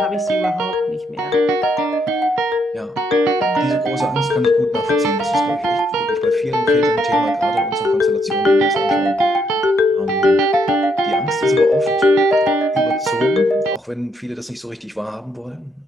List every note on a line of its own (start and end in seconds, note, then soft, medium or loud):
0.00 0.19 G5 medium
0.14 0.34 D#5 soft
0.27 0.49 D#4 soft
0.27 0.48 D#5 medium
0.44 0.63 F#5 medium
0.60 0.79 A#4 medium
0.73 0.93 A#4 medium
1.17 1.38 F#4 soft
1.17 1.37 A#5 soft
1.32 1.53 D4 soft
1.32 1.52 A#4 medium
1.49 1.63 F#4 medium
1.62 1.82 A#4 medium
1.62 1.82 D#5 medium
1.62 1.82 F#5 medium
1.77 1.97 D4 medium
1.77 1.97 A#5 medium
1.93 2.12 D#5 medium
2.07 2.27 D#4 soft
2.07 2.27 F#5 medium
2.07 2.21 F#5 medium
2.22 2.42 F#5 medium
2.38 2.57 A#4 medium
2.52 2.71 A#4 medium
2.96 3.16 F#4 medium
2.96 3.16 A#5 medium
3.11 3.31 D4 medium
3.11 3.31 A#4 medium
3.27 3.41 F#4 medium
3.41 3.61 A#4 medium
3.41 3.61 D#5 medium
3.41 3.61 F#5 medium
3.55 3.76 D4 medium
3.55 3.75 A#5 medium
3.71 3.90 D#5 medium
3.86 4.05 D#4 soft
3.86 4.05 F#5 medium
4.00 4.20 A5 medium
4.16 4.35 A#4 medium
4.30 4.50 A4 medium
4.45 4.64 A#4 medium
4.74 4.94 A4 medium
4.74 4.94 A5 medium
4.89 5.09 D4 medium
4.89 5.09 A4 medium
5.05 5.20 A4 medium
5.20 5.39 A#4 medium
5.20 5.39 F5 medium
5.34 5.54 D4 medium
5.34 5.53 A5 medium
5.49 5.69 F5 medium
5.64 5.83 F4 medium
5.64 5.83 F5 medium
5.64 5.78 A5 medium
5.79 5.98 A5 medium
5.94 6.13 A#4 medium
6.09 6.28 A4 medium
6.23 6.43 A#4 medium
6.53 6.72 A4 medium
6.53 6.73 A5 medium
6.67 6.87 D4 medium
6.67 6.87 A4 medium
6.83 6.97 A4 medium
6.97 7.17 A#4 medium
6.97 7.17 F5 medium
7.12 7.32 D4 medium
7.12 7.32 A5 medium
7.28 7.47 F5 medium
7.41 7.62 F4 medium
7.41 7.61 F5 medium
7.41 7.62 A5 medium
7.57 7.76 G5 medium
7.72 7.91 A4 medium
7.85 8.05 G4 medium
8.00 8.20 A4 medium
8.30 8.51 G4 medium
8.30 8.50 G5 medium
8.45 8.66 D4 medium
8.45 8.65 G4 medium
8.61 8.76 G4 medium
8.75 8.95 A4 medium
8.75 8.95 F5 medium
8.89 9.10 D4 medium
8.89 9.09 G5 medium
9.06 9.25 F5 medium
9.19 9.40 F4 medium
9.19 9.39 F5 medium
9.19 9.34 G5 medium
9.35 9.54 G5 medium
9.50 9.69 A4 medium
9.63 9.84 G4 medium
9.79 9.99 A4 medium
10.08 10.29 G4 medium
10.08 10.28 G5 medium
10.23 10.44 D4 medium
10.23 10.43 G4 medium
10.39 10.53 G4 medium
10.53 10.73 A4 medium
10.53 10.73 F5 medium
10.68 10.88 D4 medium
10.68 10.88 G5 medium
10.83 11.03 F5 medium
10.98 11.18 F4 medium
10.98 11.18 F5 medium
10.98 11.12 G5 medium
11.13 11.33 G5 medium
11.28 11.48 A#4 medium
11.43 11.62 D#4 medium
11.43 11.62 G4 medium
11.57 11.77 A#4 medium
11.72 11.92 D#5 medium
11.86 12.07 G4 medium
11.86 12.07 G5 medium
12.02 12.22 D4 medium
12.02 12.22 G4 medium
12.17 12.32 G4 medium
12.31 12.52 A#4 medium
12.31 12.51 D#5 medium
12.46 12.66 D4 medium
12.46 12.66 G5 medium
12.61 12.81 D#5 medium
12.76 12.96 D#4 medium
12.76 12.96 D#5 medium
12.76 12.89 G5 medium
12.90 13.11 G5 medium
13.06 13.26 A#4 medium
13.21 13.41 D#4 medium
13.21 13.41 G4 medium
13.36 13.56 A#4 medium
13.51 13.70 D#5 medium
13.66 13.76 G4 medium
13.66 13.76 G5 medium